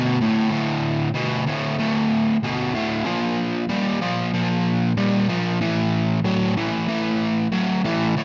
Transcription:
overdriven electric guitar
Already playing: D2 B2
0.21 D2 A2
0.50 D2 A2
1.15 D2 B2
1.47 D2 A2
1.79 D2 A2
2.43 D2 B2
2.74 D2 A2
3.05 A#2 F3
3.69 A#2 G3
4.01 A#2 F3
4.34 A#2 F3
4.97 A#2 G3
5.29 A#2 F3
5.61 A2 E3
6.24 A2 F#3
6.57 A2 E3
6.88 A2 E3
7.52 A2 F#3
7.84 A2 E3
8.17 D2 A2

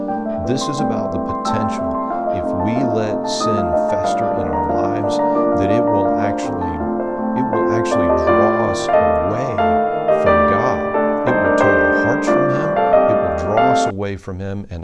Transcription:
grand piano
Already playing: G3 A#3 D4
0.08 A2 G5
0.25 E5
0.44 E3 A3 C4
0.61 C6
0.78 G3 A3 C4 G5
0.95 E5
1.12 E3 A3 C4
1.29 C6
1.45 G3 A3 C4 G5 A5 E6
1.50 C6
1.61 G5
1.77 A3 C4 E5
1.94 C6
2.10 F2 F5
2.27 D#5
2.43 C3 A3 D#4
2.60 A5
2.76 F3 A3 D#4 F5
2.91 D#5
3.08 C3 A3 D#4
3.24 A5
3.40 F3 A3 D#4 D#6
3.57 F5
3.73 A3 D#4 D#5
3.89 A5
4.04 G2 F5
4.21 D5
4.37 D3 A#3 D4
4.53 A#5
4.69 F3 A#3 D4 F5
4.86 D5
5.03 D3 A#3 D4
5.19 A#5
5.35 F3 A#3 D4 D6
5.52 F5
5.70 A#3 D4 D5
5.87 A#5
6.05 D2 F5
6.24 C5
6.43 A2 A3 C4
6.61 A5
6.80 F3 A3 C4 F5
7.00 C5
7.17 A2 A3 C4
7.37 A5
7.53 F3 A3 C4 F4 C5 C6
7.73 F5
7.91 A3 C4 F4 C5 D5
8.09 G4 D#5 A5
8.27 A2 F4 D5
8.62 D#3
8.89 F5
8.93 A3 A4 D#5
9.27 D#3
9.58 A3 A4 F5
9.92 D#3
10.08 G4 D#5
10.26 D2 G4 D5
10.62 A2
10.94 A3 D4 A4
11.27 G3 D#4 C5
11.45 D4 A#4
11.61 A3 G4 C5
11.96 G3
12.27 C2 F4 D5
12.62 G2
12.76 A4 F5
12.93 C4 G4 D#5
13.26 G4
13.57 C4 A4 F5

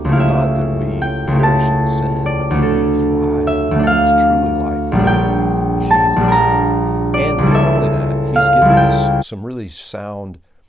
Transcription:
harp
Already playing: D2 A#3 D4 E4 G4 A#4 D5
0.05 C#2 A3
0.12 E4 F5
0.16 G4 E5
1.02 G5
1.27 C#2
1.31 A3
1.36 E4 G4
1.43 A5
2.26 D5
2.51 D2 A3
2.59 D4 A4
3.47 E5
3.71 D2
3.75 A3 D4
3.83 A4 F5
4.92 A#1 G3
4.99 D4
5.04 A#4 G5
5.91 A5
6.16 A#1
6.20 G3 D4
6.28 A#4 A#5
7.14 D5
7.38 C#2
7.43 G3 E4
7.51 A4 E5
8.36 F5
8.62 C#2 G3
8.69 E4 A4
8.77 G5

